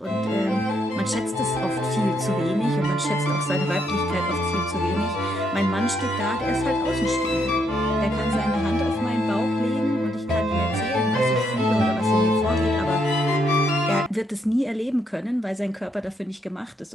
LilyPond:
<<
  \new Staff \with { instrumentName = "Violin" } { \time 3/4 \key a \minor \tempo 4 = 141 e''8 f''8 g''8 a''8 c'''8 b''8 | a''8 g''8 a''4 e''4 | a''8 b''8 c'''8 d'''8 f'''8 e'''8 | d'''8 c'''8 d'''4 a''4 |
d''8 e''8 f''8 g''8 b''8 a''8 | g''8 a''8 b''8 c'''8 e'''8 d'''8 | d''8 e''8 f''8 g''8 gis''4 | a''2 r4 |
e''8 f''8 g''8 a''8 c'''8 b''8 | a''8 g''8 a''4 e''4 | a''8 b''8 c'''8 d'''8 f'''8 e'''8 | }
  \new Staff \with { instrumentName = "Violin" } { \time 3/4 \key a \minor c''8 a'8 c''8 a'8 c''8 a'8 | a'8 c''8 a'8 c''8 a'8 c''8 | a'8 d''8 a'8 d''8 a'8 d''8 | a'8 d''8 a'8 d''8 a'8 d''8 |
b'8 b'8 b'8 b'8 b'8 b'8 | c''8 c''8 c''8 c''8 c''8 c''8 | a'4 b'8 c''8 d''4 | c''2~ c''8 r8 |
e'8 f'8 g'8 a'8 c''8 b'8 | a'8 g'8 a'4 e'4 | f'2 f'4 | }
  \new Staff \with { instrumentName = "Viola" } { \time 3/4 \key a \minor c'8 e'8 c'8 e'8 c'8 e'8 | c'8 e'8 c'8 e'8 c'8 e'8 | d'8 f'8 d'8 f'8 d'8 f'8 | d'8 f'8 d'8 f'8 d'8 f'8 |
f'8 f'8 f'8 f'8 f'8 f'8 | e'8 e'8 e'8 e'8 e'8 e'8 | f'4 f'4 e'4 | e'2~ e'8 r8 |
c''4 d''4 c''4 | e''4 c''4 a'4~ | a'4 g'4 f'4 | }
  \new Staff \with { instrumentName = "Cello" } { \clef bass \time 3/4 \key a \minor a,4 a,4 a,4 | c4 c4 c4 | d4 d4 d4 | f,4 f,4 f,4 |
g,4 g,4 g,4 | c,4 c,4 c,4 | d,2 e,4 | a,2~ a,8 r8 |
e,8 f,8 g,8 a,8 c8 b,8 | a,8 g,8 a,4 e,4 | d2. | }
>>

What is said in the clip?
Und ähm, man schätzt es oft viel zu wenig und man schätzt auch seine Weiblichkeit oft viel zu wenig. Mein Mann steht da, der ist halt Außenstehender. Der kann seine Hand auf meinen Bauch legen und ich kann ihm erzählen, was ich fühle oder was in mir vorgeht, aber er wird es nie erleben können, weil sein Körper dafür nicht gemacht ist.